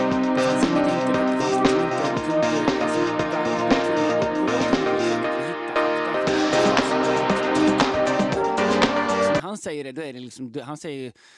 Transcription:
Already playing: G3 C4 D#4
0.00 C3 C4 D#4 G4 D#5
0.12 C2 C4, kick, closed hi-hat
0.23 closed hi-hat
0.37 C3 C4 D#4 G4 D#5, open hi-hat
0.50 closed hi-hat
0.63 C2 D4, kick, snare, closed hi-hat
0.75 C3 C4 D#4 G4 D#5, closed hi-hat
0.88 C3 C4, open hi-hat
1.01 closed hi-hat
1.14 C2 C3 C4 D#4 G4 D#5, kick, closed hi-hat
1.27 closed hi-hat
1.40 C3 G4, open hi-hat
1.52 C3, closed hi-hat
1.65 C2 C3 C4 D#4 G4 D#5, kick, snare, closed hi-hat
1.79 closed hi-hat
1.91 C3 F4, open hi-hat
2.04 A#2 C3 A#3 D#4 F4 D#5, closed hi-hat
2.17 A#1 F3 A#3 D#4, kick, closed hi-hat
2.30 closed hi-hat
2.42 A#2 A#3 D#4 F4 D#5, open hi-hat
2.56 closed hi-hat
2.68 A#1 G4, kick, snare, closed hi-hat
2.80 A#2 A#3 D#4 F4 D#5, closed hi-hat
2.94 A#2 F4, open hi-hat
3.07 closed hi-hat
3.19 A#1 A#2 A#3 D#4 F4 D#5, kick, closed hi-hat
3.32 closed hi-hat
3.45 A#2 F4, open hi-hat
3.58 A#2, closed hi-hat
3.71 A#1 A#2 A#3 D#4 F4 D#5, kick, snare, closed hi-hat
3.84 closed hi-hat
3.96 A#2 D#4, open hi-hat
4.09 A#2 A#3 D#4 F4 D#5, closed hi-hat
4.22 A#1 C4 D#4, kick, closed hi-hat
4.35 closed hi-hat
4.47 A#2 A#3 D#4 F4 D#5, open hi-hat
4.60 kick, snare, closed hi-hat
4.73 A#1 G4, kick, snare, closed hi-hat
4.86 A#2 A#3 D#4 F4 D#5, closed hi-hat
4.99 A#2 F4, open hi-hat
5.12 closed hi-hat
5.24 A#2 A#3 D#4 F4 D#5
5.76 A#2 A#3 D#4 F4 D#5
6.14 C3 C4 D#4 G4 D#5
6.27 C2 G3 C4 D#4 G4, kick, closed hi-hat, crash, downlifter, cabasa
6.40 closed hi-hat
6.53 C3 C4 D#4 F4 G4 G#4 D#5, open hi-hat, cabasa
6.65 closed hi-hat, high tom, cabasa
6.78 C2 G4 A#4, kick, snare, clap, closed hi-hat, cabasa
6.90 C3 C4 D#4 G4 D#5, closed hi-hat
7.03 C3, open hi-hat, cabasa
7.17 closed hi-hat, cabasa
7.29 C2 C3 C4 D#4 G4 C5 D#5, kick, closed hi-hat, high tom, cabasa
7.42 closed hi-hat
7.55 C3 D#4 G4, open hi-hat, cabasa
7.67 C3, closed hi-hat, high tom, cabasa
7.80 C2 D#4 G4, kick, snare, clap, closed hi-hat, cabasa
7.94 C3 C4 D#4 G4 D#5, closed hi-hat
8.06 C3 C4 D#4 G4 D5, open hi-hat, cabasa
8.19 C3, closed hi-hat, high tom, cabasa
8.32 G1 A#3 D4 G4 A#4, kick, closed hi-hat, cabasa
8.44 closed hi-hat
8.57 G2 A#3 D4 G4 G#4 C5 D5, open hi-hat, cabasa
8.70 snare, closed hi-hat, cabasa
8.82 G1 A#4 D5, kick, snare, clap, closed hi-hat, cabasa
8.96 G2 A#3 D4 G4 D5, closed hi-hat
9.08 G2, open hi-hat, cabasa
9.22 closed hi-hat, cabasa
9.35 G1 G2 A#3 D4 G4 A#4 D5 D#5, kick, closed hi-hat, cabasa

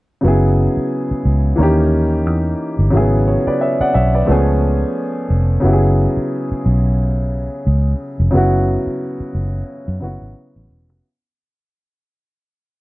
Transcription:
0.21 F#1 C#3 F#3 B3
0.26 E4 G#4
0.77 muted fingered electric bass stroke
1.11 muted fingered electric bass stroke
1.25 C#2
1.56 D#2 E3 A#3 C#4
1.61 D#4 G4
2.26 E2
2.79 G1
2.90 G#1 C#3 F#3 A3
2.95 E4 G#4
3.00 B3
3.28 C#5
3.47 B4 D5, muted fingered electric bass stroke
3.61 C#5 E5
3.81 D5 F#5, muted fingered electric bass stroke
3.94 B1 C#5 E5
4.14 B4 D5
4.25 C#2 F3 A3 B3
4.30 C#4 G#4
5.30 F1
5.60 F#1 C#3 F#3 B3
5.65 E4 G4
5.73 G#4
6.17 muted fingered electric bass stroke
6.52 muted fingered electric bass stroke
6.66 B1
7.67 C#2
8.20 F1
8.31 F#1 C#3 F#3 B3
8.35 E4 F#4
8.87 muted fingered electric bass stroke
9.20 muted fingered electric bass stroke
9.35 F#1
9.88 F#2
10.00 F#1 C#3 F#3 B3 E4 F#4
10.22 G#1
10.56 A1
10.70 E1
10.89 F1

